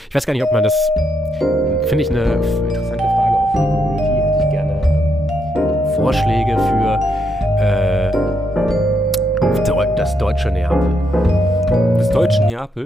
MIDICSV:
0, 0, Header, 1, 5, 480
1, 0, Start_track
1, 0, Key_signature, -3, "major"
1, 0, Tempo, 428878
1, 1086, Time_signature, 3, 2, 24, 8
1, 13990, End_track
2, 0, Start_track
2, 0, Title_t, "Vibraphone"
2, 0, Program_c, 0, 11
2, 451, Note_on_c, 0, 75, 84
2, 1046, Note_off_c, 0, 75, 0
2, 1099, Note_on_c, 0, 74, 75
2, 1573, Note_on_c, 0, 72, 77
2, 1588, Note_off_c, 0, 74, 0
2, 2043, Note_on_c, 0, 70, 73
2, 2066, Note_off_c, 0, 72, 0
2, 2527, Note_off_c, 0, 70, 0
2, 2540, Note_on_c, 0, 70, 75
2, 3022, Note_on_c, 0, 74, 83
2, 3030, Note_off_c, 0, 70, 0
2, 3344, Note_off_c, 0, 74, 0
2, 3347, Note_on_c, 0, 79, 88
2, 3938, Note_off_c, 0, 79, 0
2, 3988, Note_on_c, 0, 77, 83
2, 4428, Note_off_c, 0, 77, 0
2, 4458, Note_on_c, 0, 75, 86
2, 4938, Note_on_c, 0, 74, 77
2, 4951, Note_off_c, 0, 75, 0
2, 5408, Note_off_c, 0, 74, 0
2, 5421, Note_on_c, 0, 74, 80
2, 5913, Note_off_c, 0, 74, 0
2, 5921, Note_on_c, 0, 77, 84
2, 6221, Note_on_c, 0, 75, 77
2, 6235, Note_off_c, 0, 77, 0
2, 6664, Note_off_c, 0, 75, 0
2, 6867, Note_on_c, 0, 79, 87
2, 7356, Note_off_c, 0, 79, 0
2, 7377, Note_on_c, 0, 79, 84
2, 7851, Note_off_c, 0, 79, 0
2, 7851, Note_on_c, 0, 77, 76
2, 8303, Note_on_c, 0, 75, 76
2, 8327, Note_off_c, 0, 77, 0
2, 9099, Note_on_c, 0, 74, 79
2, 9120, Note_off_c, 0, 75, 0
2, 9542, Note_off_c, 0, 74, 0
2, 9745, Note_on_c, 0, 72, 72
2, 10540, Note_on_c, 0, 74, 71
2, 10560, Note_off_c, 0, 72, 0
2, 10703, Note_off_c, 0, 74, 0
2, 10707, Note_on_c, 0, 75, 78
2, 11188, Note_on_c, 0, 77, 66
2, 11194, Note_off_c, 0, 75, 0
2, 12094, Note_off_c, 0, 77, 0
2, 12639, Note_on_c, 0, 75, 78
2, 13116, Note_off_c, 0, 75, 0
2, 13140, Note_on_c, 0, 73, 77
2, 13604, Note_on_c, 0, 75, 81
2, 13605, Note_off_c, 0, 73, 0
2, 13880, Note_off_c, 0, 75, 0
2, 13902, Note_on_c, 0, 77, 79
2, 13990, Note_off_c, 0, 77, 0
2, 13990, End_track
3, 0, Start_track
3, 0, Title_t, "Grand piano"
3, 0, Program_c, 1, 0
3, 1571, Note_on_c, 1, 60, 47
3, 1573, Note_on_c, 1, 55, 49
3, 1574, Note_on_c, 1, 50, 52
3, 1577, Note_on_c, 1, 65, 47
3, 1580, Note_on_c, 1, 70, 59
3, 1855, Note_off_c, 1, 60, 0
3, 1856, Note_off_c, 1, 55, 0
3, 1857, Note_off_c, 1, 50, 0
3, 1858, Note_off_c, 1, 65, 0
3, 1860, Note_off_c, 1, 70, 0
3, 2532, Note_on_c, 1, 53, 44
3, 2537, Note_on_c, 1, 58, 45
3, 2539, Note_on_c, 1, 63, 42
3, 2539, Note_on_c, 1, 74, 51
3, 2541, Note_on_c, 1, 68, 43
3, 3876, Note_off_c, 1, 53, 0
3, 3878, Note_off_c, 1, 58, 0
3, 3880, Note_off_c, 1, 63, 0
3, 3880, Note_off_c, 1, 68, 0
3, 3880, Note_off_c, 1, 74, 0
3, 3967, Note_on_c, 1, 51, 44
3, 3975, Note_on_c, 1, 56, 40
3, 3977, Note_on_c, 1, 50, 44
3, 3980, Note_on_c, 1, 67, 40
3, 3980, Note_on_c, 1, 72, 50
3, 5315, Note_off_c, 1, 51, 0
3, 5318, Note_off_c, 1, 56, 0
3, 5319, Note_off_c, 1, 50, 0
3, 5320, Note_off_c, 1, 72, 0
3, 5321, Note_off_c, 1, 67, 0
3, 6210, Note_on_c, 1, 60, 48
3, 6211, Note_on_c, 1, 50, 60
3, 6211, Note_on_c, 1, 55, 51
3, 6217, Note_on_c, 1, 70, 61
3, 6220, Note_on_c, 1, 65, 51
3, 6358, Note_off_c, 1, 50, 0
3, 6358, Note_off_c, 1, 55, 0
3, 6358, Note_off_c, 1, 60, 0
3, 6362, Note_off_c, 1, 70, 0
3, 6363, Note_off_c, 1, 65, 0
3, 6693, Note_on_c, 1, 51, 47
3, 6696, Note_on_c, 1, 56, 45
3, 6697, Note_on_c, 1, 62, 41
3, 6707, Note_on_c, 1, 67, 42
3, 6712, Note_on_c, 1, 72, 50
3, 6840, Note_off_c, 1, 51, 0
3, 6841, Note_off_c, 1, 56, 0
3, 6842, Note_off_c, 1, 62, 0
3, 6847, Note_off_c, 1, 67, 0
3, 6849, Note_off_c, 1, 72, 0
3, 7335, Note_on_c, 1, 50, 58
3, 7336, Note_on_c, 1, 55, 51
3, 7338, Note_on_c, 1, 60, 52
3, 7339, Note_on_c, 1, 65, 52
3, 7345, Note_on_c, 1, 70, 62
3, 7621, Note_off_c, 1, 50, 0
3, 7622, Note_off_c, 1, 55, 0
3, 7622, Note_off_c, 1, 60, 0
3, 7623, Note_off_c, 1, 65, 0
3, 7626, Note_off_c, 1, 70, 0
3, 9101, Note_on_c, 1, 55, 54
3, 9103, Note_on_c, 1, 50, 61
3, 9107, Note_on_c, 1, 60, 52
3, 9109, Note_on_c, 1, 65, 51
3, 9115, Note_on_c, 1, 70, 62
3, 9244, Note_off_c, 1, 55, 0
3, 9245, Note_off_c, 1, 50, 0
3, 9247, Note_off_c, 1, 60, 0
3, 9248, Note_off_c, 1, 65, 0
3, 9251, Note_off_c, 1, 70, 0
3, 9577, Note_on_c, 1, 53, 59
3, 9579, Note_on_c, 1, 58, 57
3, 9579, Note_on_c, 1, 63, 57
3, 9586, Note_on_c, 1, 68, 54
3, 9586, Note_on_c, 1, 74, 66
3, 9721, Note_off_c, 1, 53, 0
3, 9722, Note_off_c, 1, 58, 0
3, 9722, Note_off_c, 1, 63, 0
3, 9726, Note_off_c, 1, 68, 0
3, 9726, Note_off_c, 1, 74, 0
3, 10537, Note_on_c, 1, 48, 63
3, 10538, Note_on_c, 1, 58, 66
3, 10539, Note_on_c, 1, 53, 62
3, 10543, Note_on_c, 1, 63, 61
3, 10547, Note_on_c, 1, 68, 77
3, 10681, Note_off_c, 1, 48, 0
3, 10681, Note_off_c, 1, 58, 0
3, 10682, Note_off_c, 1, 53, 0
3, 10683, Note_off_c, 1, 63, 0
3, 10686, Note_off_c, 1, 68, 0
3, 11979, Note_on_c, 1, 53, 63
3, 11984, Note_on_c, 1, 61, 58
3, 11986, Note_on_c, 1, 59, 60
3, 11987, Note_on_c, 1, 62, 61
3, 11992, Note_on_c, 1, 68, 73
3, 12120, Note_off_c, 1, 53, 0
3, 12122, Note_off_c, 1, 61, 0
3, 12123, Note_off_c, 1, 59, 0
3, 12124, Note_off_c, 1, 62, 0
3, 12126, Note_off_c, 1, 68, 0
3, 12460, Note_on_c, 1, 53, 60
3, 12463, Note_on_c, 1, 63, 55
3, 12467, Note_on_c, 1, 58, 54
3, 12467, Note_on_c, 1, 68, 56
3, 12467, Note_on_c, 1, 71, 62
3, 12600, Note_off_c, 1, 53, 0
3, 12601, Note_off_c, 1, 63, 0
3, 12603, Note_off_c, 1, 58, 0
3, 12603, Note_off_c, 1, 68, 0
3, 12603, Note_off_c, 1, 71, 0
3, 13101, Note_on_c, 1, 58, 46
3, 13103, Note_on_c, 1, 53, 49
3, 13107, Note_on_c, 1, 63, 48
3, 13110, Note_on_c, 1, 68, 48
3, 13110, Note_on_c, 1, 71, 59
3, 13379, Note_off_c, 1, 58, 0
3, 13380, Note_off_c, 1, 53, 0
3, 13381, Note_off_c, 1, 63, 0
3, 13383, Note_off_c, 1, 68, 0
3, 13383, Note_off_c, 1, 71, 0
3, 13990, End_track
4, 0, Start_track
4, 0, Title_t, "Upright bass"
4, 0, Program_c, 2, 32
4, 1076, Note_on_c, 2, 39, 70
4, 2317, Note_off_c, 2, 39, 0
4, 2357, Note_on_c, 2, 46, 64
4, 2507, Note_off_c, 2, 46, 0
4, 2514, Note_on_c, 2, 34, 73
4, 3757, Note_off_c, 2, 34, 0
4, 3962, Note_on_c, 2, 31, 72
4, 4884, Note_off_c, 2, 31, 0
4, 4920, Note_on_c, 2, 38, 70
4, 5373, Note_off_c, 2, 38, 0
4, 5402, Note_on_c, 2, 39, 71
4, 6805, Note_off_c, 2, 39, 0
4, 6846, Note_on_c, 2, 32, 70
4, 8246, Note_off_c, 2, 32, 0
4, 8291, Note_on_c, 2, 32, 73
4, 9688, Note_off_c, 2, 32, 0
4, 9716, Note_on_c, 2, 32, 73
4, 11118, Note_off_c, 2, 32, 0
4, 11161, Note_on_c, 2, 37, 73
4, 12558, Note_off_c, 2, 37, 0
4, 12585, Note_on_c, 2, 42, 77
4, 13061, Note_off_c, 2, 42, 0
4, 13066, Note_on_c, 2, 46, 86
4, 13540, Note_off_c, 2, 46, 0
4, 13547, Note_on_c, 2, 44, 77
4, 13990, Note_off_c, 2, 44, 0
4, 13990, End_track
5, 0, Start_track
5, 0, Title_t, "Muted upright bass strokes"
5, 3801, Note_on_c, 9, 29, 37
5, 3913, Note_off_c, 9, 29, 0
5, 13990, End_track
0, 0, End_of_file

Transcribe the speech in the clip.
Ich weiß gar nicht, ob man das, finde ich eine interessante Frage auch für die Community, hätte ich gerne ähm, Vorschläge für äh, Deu das deutsche Neapel. Des deutschen Neapel?